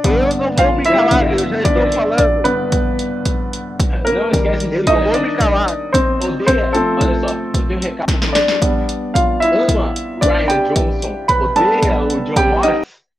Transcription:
<<
  \new Staff \with { instrumentName = "Upright piano" } { \time 4/4 \key g \mixolydian \tempo 4 = 112 <d' d''>8 r8 <f' f''>8 <e' e''>4. <d' d''>4 | <d' d''>8 b'4. r4. <bes bes'>8~ | <bes bes'>8 r8 <ees' ees''>8 <d' d''>4. <c' c''>4 | <c' c''>8 a'4. r4. <d' d''>8~ |
<d' d''>8 r8 <f' f''>8 <e' e''>4. <d' d''>8 <g' g''>8~ | <g' g''>8 r8 <b' b''>8 <a' a''>4. <g' g''>8 <ees' ees''>8 | }
  \new Staff \with { instrumentName = "Upright piano" } { \clef bass \time 4/4 \key g \mixolydian <g, d b>2 <g, d b>8 r4. | r8 <g, d b>4. r2 | <ees g bes>4. r2 r8 | r8 <f a c'>2.~ <f a c'>8 |
<g b d'>4. r2 r8 | r4. <g b d'>4. r4 | }
  \new DrumStaff \with { instrumentName = "Drums" } \drummode { \time 4/4 <hh bd>8 hh8 <hh bd>8 hh8 <hh bd>8 hh8 <hh bd>8 hh8 | <hh bd>8 hh8 <hh bd>8 hh8 <hh bd>8 hh8 <hh bd>8 hh8 | <hh bd>8 hh8 <hh bd>8 hh8 <hh bd>8 hh8 <hh bd>8 hh8 | <hh bd>8 hh8 <hh bd>8 hh8 <hh bd>8 hh8 <hh bd sn>16 sn16 <hh sn>16 sn16 |
<hh bd>8 hh8 <hh bd>8 hh8 <hh bd>8 hh8 <hh bd>8 hh8 | <hh bd>8 hh8 <hh bd>8 hh8 <hh bd>8 hh8 <hh bd>8 hh8 | }
>>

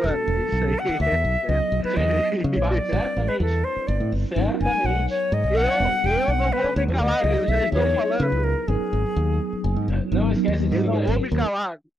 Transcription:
<<
  \new Staff \with { instrumentName = "Flute" } { \time 6/8 \key gis \minor \tempo 4. = 83 a'4. fis''8 e''4 | dis''8. b'16 dis''4~ dis''16 cis''16 d''8~ | d''8. b'16 a'8 c''8 d''8 r8 | r8 gis''8 fis''8 cis''8 dis''8 fis''8~ |
fis''8 g''8 fis''8 b'8 cis''8 dis''8~ | dis''8 e''8 cis''4 b'8 ais'8 | gis'2~ gis'8 r8 | r2. | }
  \new Staff \with { instrumentName = "Tine electric piano" } { \time 6/8 \key gis \minor << { r2. | r2. | r2. | r2. |
r2. | r2. | r2 gis''8 cis''8 | r4 <b' dis''>8 <cis' gis' ais' cis''>8 <ais fis'>4 | } \\ { <g b d' fis' a'>2. | <fis b dis' e' gis'>2. | <g c' d' e' b'>2. | <fis b cis' dis' ais'>2. |
<g b d' fis' a'>2. | <fis b dis' e' gis'>2. | <fis b cis' dis' ais'>2. | <fis b cis' dis' ais'>8 <fis b cis' dis' ais'>8 <fis b cis' dis' ais'>8 r8 <fis b cis' dis' ais'>8 <fis b cis' dis' ais'>8 | } >> }
  \new Staff \with { instrumentName = "Fingered electric bass" } { \clef bass \time 6/8 \key gis \minor e,,16 r16 e,,16 r16 b,,8 r8 d,16 e,16 b,,16 r16 | cis,16 r16 b,,16 r16 e,8 r8 cis16 ais,,8 r16 | a,,16 r16 a,,16 r16 e,8 r8 g,,16 a,16 g,,16 r16 | gis,,16 r16 fis,,16 r16 b,,8 r8 gis,16 b,,8 r16 |
e,,16 r16 e,,16 r16 b,,8 r8 d,16 e,16 d,16 r16 | cis,16 r16 b,,16 r16 e,8 r8 cis16 cis,8 r16 | gis,,16 r16 gis,,16 r16 dis,8 r8 fis,,16 gis,16 fis,,16 r16 | gis,,8 r16 dis,8 gis,8. gis,,16 r16 dis,16 r16 | }
>>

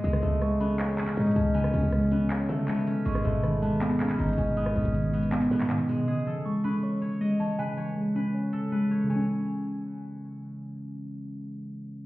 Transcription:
<<
  \new Staff \with { instrumentName = "Synth bell" } { \time 4/4 \key cis \minor \tempo 4 = 159 dis'''4 cis'''8 b''8 cis'''4. a''8 | gis''2. r4 | cis'''4 b''8 a''8 b''4. gis''8 | dis'''1 |
dis'''4 cis'''8 b''8 cis'''4. a''8 | gis''2. r4 | gis''2. r4 | r1 | }
  \new Staff \with { instrumentName = "Guzheng" } { \time 4/4 \key cis \minor gis8 a4 b4 cis'8 dis'8 cis'8 | b8 cis'4 b4 a8 b8 cis'8 | gis8 a4 b4 cis'8 dis'8 cis'8 | b8 cis'4 b4 b4 gis8 |
gis'8 a'4 b'4 cis''8 dis''8 cis''8 | b'8 cis''4 b'4 a'8 b'8 cis''8 | cis''2. r4 | r1 | }
  \new Staff \with { instrumentName = "Synth keys" } { \clef bass \time 4/4 \key cis \minor cis8 e8 gis8 cis'8 cis''4 gis8 e8 | cis8 e8 gis8 cis'8 cis''4 gis8 e8 | gis,8 b,8 dis8 gis8 b4 dis8 b,8 | gis,8 b,8 dis8 gis8 b4 dis8 b,8 |
cis8 e8 gis8 cis'8 cis''4 gis8 e8 | cis8 e8 gis8 cis'8 cis''4 gis8 e8 | <cis e gis cis'>1~ | <cis e gis cis'>1 | }
  \new Staff \with { instrumentName = "808-style bass" } { \clef bass \time 4/4 \key cis \minor cis,8 cis,2~ cis,8 gis,8 cis,8~ | cis,8 cis,16 cis,4.~ cis,16 cis4. | gis,,8 gis,,2~ gis,,8 gis,,8 gis,,8~ | gis,,8 gis,,16 gis,,4.~ gis,,16 gis,4. |
r1 | r1 | r1 | r1 | }
  \new DrumStaff \with { instrumentName = "Drums" } \drummode { \time 4/4 hh16 ss16 hh8 <hh ss>8 hh8 <hc hh>8 <hc hh>16 hc16 hh32 hh32 hh32 hh32 hh8 | hh16 ss16 hh8 <hh ss>8 hh8 <hc hh>8 hh8 \tuplet 3/2 { <hc hh>16 hh16 hh16 hh16 r16 r16 } | hh16 ss16 hh8 <hh ss>8 hh8 <hc hh>8 <hc hh>16 hc16 hh32 hh32 hh32 hh32 hh8 | hh16 ss16 hh16 hh16 hh8 <hh hho>16 hh16 <hc hh>16 hh16 hh32 hh32 <hc hh>32 hh32 <hc hh>8 hho8 |
r4 r4 r4 r4 | r4 r4 r4 r4 | r4 r4 r4 r4 | r4 r4 r4 r4 | }
>>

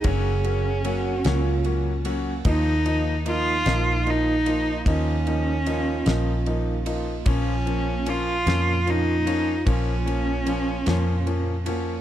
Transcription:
<<
  \new Staff \with { instrumentName = "French horn section" } { \time 6/8 \key ees \minor \tempo 4. = 50 aes'4 ges'8 f'4 r8 | ees'2.~ | ees'4 f'4. r8 | f'2.~ |
f'2 r8 ges'8 | }
  \new Staff \with { instrumentName = "Cello" } { \time 6/8 \key ees \minor des'2~ des'8 r8 | ees'4 f'4 ees'4 | des'2~ des'8 r8 | des'4 f'4 ees'4 |
des'2~ des'8 r8 | }
  \new Staff \with { instrumentName = "Clean electric guitar" } { \time 6/8 \key ees \minor <ges, des ges bes des' ges'>4 <ges bes des' ges'>8 <ges, des ges bes des'>4 <ges bes des' ges'>8 | <ees bes ees' f'>4 <ees bes ees' f'>8 <ees bes ees' f'>4 <bes ees' f'>8 | <ees bes ees' f'>4 <ees bes ees' f'>8 <ees bes ees' f'>4 <bes ees' f'>8 | <bes, f bes des' f'>4 <f bes des' f'>8 <bes, f bes des' f'>4 <bes des' f'>8 |
<bes, f bes des' f'>4 <f bes des' f'>8 <bes, f bes des' f'>4 <bes des'>8 | }
  \new Staff \with { instrumentName = "Grand piano" } { \time 6/8 \key ees \minor <ges bes des'>8 <ges bes des'>8 <ges bes des'>8 <ges bes des'>8 <ges bes des'>8 <ges bes des'>8 | <f bes ees'>8 <f bes ees'>8 <f bes ees'>8 <f bes ees'>8 <f bes ees'>8 <f bes ees'>8 | <f bes ees'>8 <f bes ees'>8 <f bes ees'>8 <f bes ees'>8 <f bes ees'>8 <f bes ees'>8 | <f bes des'>8 <f bes des'>8 <f bes des'>8 <f bes des'>8 <f bes des'>8 <f bes des'>8 |
<f bes des'>8 <f bes des'>8 <f bes des'>8 <f bes des'>8 <f bes des'>8 <f bes des'>8 | }
  \new Staff \with { instrumentName = "Fingered electric bass" } { \clef bass \time 6/8 \key ees \minor ges,,4. des,4. | ees,4. bes,,4. | ees,4. bes,,4. | bes,,4. f,4. |
bes,,4. f,4. | }
  \new DrumStaff \with { instrumentName = "Drums" } \drummode { \time 6/8 <bd cymr>8 cymr8 cymr8 <cymr sn>8 cymr8 cymr8 | <bd cymr>8 cymr8 cymr8 <cymr sn>8 cymr8 cymr8 | <bd cymr>8 cymr8 cymr8 <cymr sn>8 cymr8 cymr8 | <bd cymr>8 cymr8 cymr8 <cymr sn>8 cymr8 cymr8 |
<bd cymr>8 cymr8 cymr8 <cymr sn>8 cymr8 cymr8 | }
>>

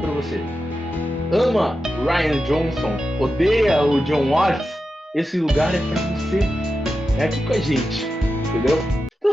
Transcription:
<<
  \new Staff \with { instrumentName = "Clean electric guitar" } { \time 4/4 \key e \major \tempo 4 = 132 gis'4 r2. | dis''4 cis''8 b'8 dis''8 cis''4 b'8 | cis''8 b'8 b'8 cis''8 dis''4. r8 | d''4 e''4 e''4 cis''4 |
b'2. r4 | }
  \new Staff \with { instrumentName = "Pedal steel guitar" } { \time 4/4 \key e \major r1 | r1 | r1 | r1 |
r4. e'4 cis'8 e'8. r16 | }
  \new Staff \with { instrumentName = "Steel-string acoustic guitar" } { \time 4/4 \key e \major <e, b, e b e' gis'>8 <e b e' gis'>8 <e b e' gis'>8 <e b e' gis'>8 <e, b, e b e' gis'>4 <e b e' gis'>8 <e b e' gis'>8 | <b, fis b dis' fis'>8 <b dis' fis'>8 <fis b dis' fis'>8 <b dis' fis'>8 <b, fis b dis' fis'>4 <fis b dis' fis'>4 | <e, b, e gis b gis'>8 <e gis b gis'>8 <e gis b gis'>8 <e gis b gis'>8 r2 | <d a d' e'>4 <d a d'>8 <a d' e'>8 <d a d' e'>4 <d a d' e'>8 <a b e'>8 |
<a, e a b e'>4 <e a b e'>8 <a b e'>8 <a, e a b e'>4 <e a b e'>8 <a b e'>8 | }
  \new Staff \with { instrumentName = "Overdriven electric guitar" } { \time 4/4 \key e \major <e, b, e gis b gis'>4. <e, b, e gis b gis'>2~ <e, b, e gis b gis'>8 | <b, fis b dis' fis'>4. <b, fis b dis' fis'>2~ <b, fis b dis' fis'>8 | <e, b, e gis b gis'>4. <e, b, e gis b gis'>8 r2 | <d a d' e'>4. <d a d' e'>4. <d a d' e'>8 <a, e a b e'>8~ |
<a, e a b e'>4 <a, e a b e'>4. <a, e a b e'>4 r8 | }
  \new Staff \with { instrumentName = "Fingered electric bass" } { \clef bass \time 4/4 \key e \major e,2 e,8 e,4. | b,,2 b,,8 b,,4. | e,2 r2 | d,2 d,4 b,,8 a,,8~ |
a,,4. r8 a,,4 b,,4 | }
  \new DrumStaff \with { instrumentName = "Drums" } \drummode { \time 4/4 r4 r4 r4 r4 | r4 r4 r4 r4 | r4 r4 r4 r4 | <cymc bd>8 hh8 <hh sn>8 hh8 <hh bd>8 hh8 <hh sn>8 <hh bd>16 hh16 |
hh8 hh16 hh16 <hh sn>8 hh16 hh16 <hh bd>8 hh8 <hh sn>16 sn16 <hh bd>8 | }
>>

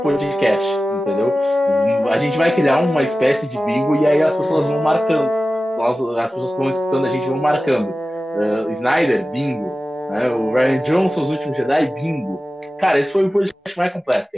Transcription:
\new Staff \with { instrumentName = "Bassoon" } { \clef bass \time 4/4 \key d \major \tempo 4 = 50 g4 cis'4 b4 a8 gis8 | fis8 a4 r8 fis4 e4 | d1 | }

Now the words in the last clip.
podcast, entendeu? A gente vai criar uma espécie de bingo e aí as pessoas vão marcando. As pessoas que vão escutando a gente vão marcando. Uh, Snyder, bingo. Né? O Ryan Johnson, Os Últimos Jedi, bingo. Cara, esse foi o podcast mais completo que